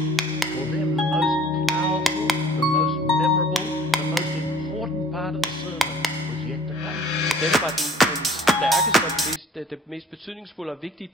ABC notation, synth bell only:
X:1
M:4/4
L:1/16
Q:"Swing 16ths" 1/4=128
K:Ebm
V:1 name="Synth bell"
z8 a a b z3 b b | z6 d' z3 b b z4 | z16 | z16 |
z8 a a b z4 z |]